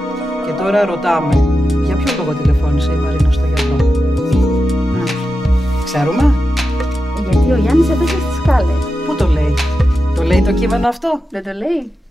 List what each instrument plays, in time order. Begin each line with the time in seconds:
Already playing: fm electric piano F#3 B3 C#4 D#4 A#4, analog synth pad B3 A#4 D#5 C#6
0.21 fm electric piano D#5
0.43 fm electric piano E5
0.59 fm electric piano F#5
1.08 fm electric piano A#5
1.30 808-style bass C#2, fm electric piano E3 B3 C#4 D#4, analog synth pad B3 D#5 D#6, kick, closed hi-hat
1.36 fm electric piano G#4
1.70 closed hi-hat
2.07 clap, closed hi-hat
2.45 808-style bass C#2, kick
2.82 closed hi-hat
3.20 808-style bass C#2, kick, closed hi-hat
3.57 fm electric piano B3 G#4, clap, closed hi-hat
3.79 808-style bass C#2, fm electric piano C#4 A#4, kick, cross-stick
3.95 closed hi-hat
4.17 808-style bass E3, fm electric piano D#4 B4, closed hi-hat
4.31 808-style bass B1, fm electric piano F#3 B3 C#4 D#4, analog synth pad A#4 D#5 C#6, kick, closed hi-hat
4.36 fm electric piano A4
4.42 fm electric piano A#4
4.69 closed hi-hat
4.92 808-style bass B2
5.07 clap, closed hi-hat
5.45 808-style bass B1, kick
5.82 closed hi-hat
6.20 808-style bass B1, kick, closed hi-hat
6.57 clap, closed hi-hat
6.80 cross-stick
6.95 closed hi-hat, open hi-hat
7.17 closed hi-hat
7.31 808-style bass C#2, fm electric piano E3 B3 C#4 D#4, analog synth pad B4 D#5 D#6, kick, closed hi-hat
7.36 fm electric piano G#4
7.70 closed hi-hat
8.08 clap, closed hi-hat
8.45 808-style bass C#2, kick
8.82 closed hi-hat
9.20 808-style bass C#2, kick, closed hi-hat
9.58 clap, closed hi-hat
9.80 808-style bass C#2, kick, cross-stick
9.96 closed hi-hat
10.17 closed hi-hat
10.31 808-style bass F#1, fm electric piano F#3 A#3 C#4 E4, analog synth pad A#4 G#5 E6, kick, closed hi-hat
10.36 fm electric piano G#4
10.70 closed hi-hat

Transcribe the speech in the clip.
Και τώρα ρωτάμε, για ποιο λόγο τηλεφώνησε η Μαρίνα στο γιατρό; Μάλιστα. Ξέρουμε; Γιατί ο Γιάννης έπεσε στις σκάλες. Πού το λέει; Το λέει το κείμενο αυτό; Δεν το λέει.